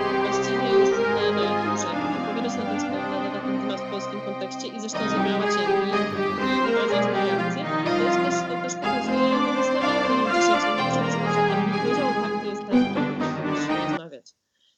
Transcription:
0.00 0.94 C2 medium
0.00 0.94 C3 medium
0.00 0.68 G4 loud
0.09 0.22 C5 medium
0.09 0.21 G5 medium
0.22 0.34 G4 medium
0.22 0.34 D#5 medium
0.22 0.34 C6 medium
0.33 0.46 C5 medium
0.33 0.45 G5 medium
0.46 0.57 G4 medium
0.46 0.57 D#5 medium
0.46 0.57 C6 medium
0.58 0.70 C5 medium
0.58 0.71 G5 medium
0.70 0.94 G4 loud
0.70 0.82 G4 medium
0.70 0.82 D#5 medium
0.70 0.83 C6 medium
0.82 0.93 C5 medium
0.82 0.95 G5 medium
0.94 1.88 G#1 medium
0.94 1.88 G#2 medium
0.94 1.18 A#4 loud
0.94 1.88 C5 medium
0.94 1.88 D#5 medium
0.94 1.89 G#5 medium
1.19 1.43 G#4 medium
1.43 1.67 F4 medium
1.67 1.92 D#4 medium
1.92 2.40 F1 medium
1.92 2.40 F2 medium
1.92 2.16 D4 medium
1.92 2.41 D5 medium
1.92 2.40 F5 medium
1.92 2.41 G#5 medium
2.17 2.41 C4 medium
2.41 2.91 G1 medium
2.41 2.92 G2 medium
2.41 2.66 B3 medium
2.41 2.91 D5 medium
2.41 2.91 F5 medium
2.41 2.91 G5 medium
2.66 2.91 D4 medium
2.91 4.73 C2 medium
2.91 4.73 C3 medium
2.91 3.41 D4 medium
2.91 3.40 C5 soft
2.91 3.40 D#5 medium
2.91 3.41 G5 medium
3.41 4.43 C4 medium
3.41 4.70 C5 medium
3.41 4.70 D#5 medium
3.41 4.71 G5 medium
4.93 5.34 C2 medium
4.93 5.16 D#3 medium
4.93 5.17 D#4 medium
4.93 5.16 D#5 medium
4.93 5.17 D#5 medium
5.18 5.43 G3 medium
5.18 5.43 G4 loud
5.18 5.42 G5 medium
5.42 5.67 G#3 medium
5.42 5.67 G#4 loud
5.42 5.66 G#5 medium
5.68 5.91 G3 medium
5.68 5.92 G4 medium
5.68 5.76 G5 medium
5.92 6.32 G1 medium
5.92 6.00 G#3 medium
5.92 6.00 G#4 medium
5.92 6.15 D#5 medium
5.92 6.00 G#5 medium
6.16 6.24 G3 medium
6.16 6.40 G4 loud
6.16 6.40 G5 medium
6.41 6.64 C4 medium
6.41 6.65 C5 medium
6.41 6.65 C6 medium
6.65 6.89 A#3 medium
6.65 6.89 A#4 loud
6.65 6.89 A#5 medium
6.89 7.29 B1 medium
6.89 7.13 G#3 medium
6.89 7.14 G#4 medium
6.89 7.12 D5 medium
6.89 6.98 G#5 medium
7.13 7.38 G3 medium
7.13 7.37 G4 medium
7.13 7.38 G5 medium
7.38 7.46 F3 medium
7.38 7.46 F4 medium
7.38 7.46 F5 medium
7.62 7.86 D#3 medium
7.62 7.86 D#4 medium
7.62 7.86 D#5 medium
7.86 8.26 C2 medium
7.86 8.59 F3 medium
7.86 8.57 F4 medium
7.86 8.09 D#5 medium
7.86 8.58 F5 medium
8.82 9.23 F1 medium
8.82 8.91 G#3 medium
8.82 8.92 G#4 medium
8.82 9.06 F5 medium
8.82 9.06 G#5 medium
9.08 9.32 C4 medium
9.08 9.31 C5 medium
9.08 9.32 C6 medium
9.32 9.57 D4 medium
9.32 9.56 D5 loud
9.32 9.57 D6 medium
9.56 9.81 C4 medium
9.56 9.80 C5 medium
9.56 9.81 C6 medium
9.80 10.21 C2 medium
9.80 10.05 D4 medium
9.80 10.04 D5 loud
9.80 10.03 F5 medium
9.80 10.05 D6 loud
10.05 10.13 C4 medium
10.05 10.29 C5 loud
10.05 10.29 C6 medium
10.29 10.53 F4 loud
10.29 10.53 F5 loud
10.29 10.53 F6 loud
10.53 10.62 D4 medium
10.53 10.78 D5 loud
10.53 10.61 D6 medium
10.77 11.18 E1 medium
10.77 11.01 C4 medium
10.77 11.02 C5 medium
10.77 11.00 G5 medium
10.77 10.85 C6 medium
11.01 11.26 A#3 medium
11.01 11.10 A#4 loud
11.01 11.25 A#5 medium
11.25 11.50 G#3 medium
11.25 11.50 G#4 medium
11.25 11.49 G#5 medium
11.49 11.74 G3 medium
11.49 11.74 G4 medium
11.49 11.57 G5 medium
11.73 12.14 F1 medium
11.73 12.47 G#3 medium
11.73 12.47 G#4 medium
11.73 12.45 G#5 medium
11.73 11.96 G#5 medium
12.71 13.12 G1 medium
12.71 12.80 B2 medium
12.71 12.80 B3 medium
12.71 12.79 B4 medium
12.71 12.95 G5 medium
12.95 13.04 D3 medium
12.95 13.04 D4 medium
12.95 13.03 D5 medium
13.20 13.44 D#3 medium
13.20 13.28 D#4 medium
13.20 13.28 D#5 medium
13.44 13.69 D3 medium
13.44 13.68 D4 medium
13.44 13.68 D5 medium
13.68 13.97 D2 medium
13.68 13.93 D#3 medium
13.68 13.77 D#4 medium
13.68 13.92 D#5 medium
13.68 13.91 G5 medium
13.92 13.97 D3 medium
13.92 13.97 D4 medium
13.92 13.97 D5 medium

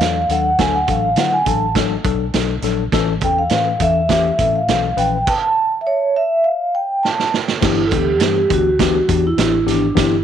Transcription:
0.00 0.24 E2 loud
0.00 0.20 F#3 medium
0.00 0.20 D4 medium
0.00 0.21 A4 medium
0.00 0.32 F5 medium
0.00 snare loud
0.00 closed hi-hat medium
0.29 0.54 D#2 medium
0.29 0.49 F#3 medium
0.29 0.49 D4 medium
0.29 0.49 A4 medium
0.29 0.58 F#5 loud
0.29 closed hi-hat medium
0.59 0.83 D2 loud
0.59 0.78 F#3 medium
0.59 0.78 D4 medium
0.59 0.78 A4 loud
0.59 0.74 G#5 loud
0.59 kick loud
0.59 snare loud
0.59 closed hi-hat medium
0.74 0.88 F#5 medium
0.88 1.13 A1 medium
0.88 1.07 F#3 medium
0.88 1.08 D4 medium
0.88 1.08 A4 medium
0.88 1.19 F5 medium
0.88 kick loud
0.88 closed hi-hat medium
1.16 1.41 D3 loud
1.16 1.36 F#3 medium
1.16 1.37 D4 medium
1.16 1.37 E4 medium
1.16 1.33 F#5 loud
1.16 snare loud
1.16 closed hi-hat medium
1.33 1.46 G#5 loud
1.46 1.96 A1 medium
1.46 1.66 F#3 medium
1.46 1.66 D4 medium
1.46 1.66 A4 medium
1.46 1.74 A5 loud
1.46 kick loud
1.46 closed hi-hat medium
1.75 1.95 F#3 loud
1.75 1.95 D4 medium
1.75 1.95 A4 loud
1.75 kick medium
1.75 snare loud
1.75 closed hi-hat loud
2.04 2.30 B1 medium
2.04 2.24 F#3 medium
2.04 2.24 D4 medium
2.04 2.25 A4 medium
2.04 kick loud
2.04 closed hi-hat medium
2.34 2.59 B1 medium
2.34 2.53 F#3 medium
2.34 2.54 D4 medium
2.34 2.54 A4 medium
2.34 snare loud
2.34 closed hi-hat medium
2.62 2.88 A#1 loud
2.62 2.83 F#3 medium
2.62 2.83 D4 medium
2.62 2.83 A4 loud
2.62 snare soft
2.62 closed hi-hat medium
2.92 3.17 A1 loud
2.92 3.12 E3 loud
2.92 3.13 C#4 loud
2.92 3.13 A4 loud
2.92 kick loud
2.92 snare loud
2.92 closed hi-hat medium
3.21 3.46 E2 medium
3.21 3.42 E3 medium
3.21 3.42 C#4 medium
3.21 3.43 A4 medium
3.21 3.38 G5 medium
3.21 kick loud
3.21 closed hi-hat medium
3.39 3.83 F5 medium
3.50 3.76 A2 loud
3.50 3.71 E3 medium
3.50 3.71 C#4 medium
3.50 3.71 B4 medium
3.50 snare loud
3.50 closed hi-hat medium
3.80 4.30 E2 medium
3.80 4.00 E3 medium
3.80 4.01 C#4 medium
3.80 4.01 A4 medium
3.80 4.57 E5 medium
3.80 kick medium
3.80 closed hi-hat medium
4.09 4.30 E3 medium
4.09 4.30 C#4 medium
4.09 4.30 G4 loud
4.09 kick medium
4.09 snare loud
4.09 closed hi-hat medium
4.39 4.69 A2 medium
4.39 4.59 E3 medium
4.39 4.59 C#4 medium
4.39 4.59 A4 medium
4.39 kick loud
4.39 closed hi-hat medium
4.56 5.00 F5 medium
4.68 4.93 B1 medium
4.68 4.88 E3 medium
4.68 4.88 C#4 medium
4.68 4.88 A4 medium
4.68 snare loud
4.68 closed hi-hat medium
4.97 5.22 A#1 medium
4.97 5.17 E3 medium
4.97 5.17 C#4 medium
4.97 5.17 B4 medium
4.97 5.29 G5 loud
4.97 closed hi-hat medium
5.27 5.42 A5 loud
5.27 kick loud
5.27 crash medium
5.43 5.70 A5 loud
5.81 5.87 E5 medium
5.87 6.14 C#5 medium
6.16 6.46 E5 loud
6.44 6.75 F5 medium
6.75 7.05 G5 medium
7.03 7.31 A5 medium
7.03 snare medium
7.19 snare medium
7.34 snare medium
7.48 snare loud
7.61 7.93 G1 loud
7.61 7.81 E3 medium
7.61 7.81 B3 medium
7.61 7.81 D4 medium
7.61 7.86 E4 loud
7.61 7.81 G4 loud
7.61 kick loud
7.61 snare loud
7.61 crash loud
7.86 7.92 A4 medium
7.91 8.20 D2 medium
7.91 8.11 E3 medium
7.91 8.11 B3 medium
7.91 8.11 D4 medium
7.91 8.11 G4 medium
7.91 8.53 G4 loud
7.91 kick loud
7.91 closed hi-hat medium
8.20 8.45 G2 loud
8.20 8.40 E3 medium
8.20 8.41 B3 medium
8.20 8.41 D4 medium
8.20 8.41 G4 medium
8.20 snare loud
8.20 closed hi-hat medium
8.49 8.99 D2 medium
8.49 8.69 E3 medium
8.49 8.69 B3 medium
8.49 8.69 D4 medium
8.49 8.69 G4 medium
8.49 kick loud
8.49 closed hi-hat medium
8.54 9.21 F#4 loud
8.79 8.99 E3 loud
8.79 8.99 B3 medium
8.79 8.99 D4 medium
8.79 8.99 G4 loud
8.79 kick medium
8.79 snare loud
8.79 closed hi-hat loud
9.08 9.33 E2 medium
9.08 9.28 E3 medium
9.08 9.28 B3 medium
9.08 9.28 D4 medium
9.08 9.28 G4 medium
9.08 kick loud
9.08 closed hi-hat medium
9.27 9.70 E4 medium
9.37 9.62 A1 medium
9.37 9.57 E3 medium
9.37 9.57 B3 medium
9.37 9.57 D4 medium
9.37 9.57 G4 medium
9.37 snare loud
9.37 closed hi-hat loud
9.66 9.91 G#1 medium
9.66 9.86 E3 medium
9.66 9.86 B3 medium
9.66 9.86 D4 medium
9.66 9.86 G4 medium
9.66 snare soft
9.66 closed hi-hat medium
9.71 9.96 D4 medium
9.95 10.21 G1 loud
9.95 10.15 E3 medium
9.95 10.15 B3 medium
9.95 10.15 D4 medium
9.95 10.16 G4 loud
9.95 kick loud
9.95 snare loud
9.95 closed hi-hat medium
10.00 10.24 E4 medium

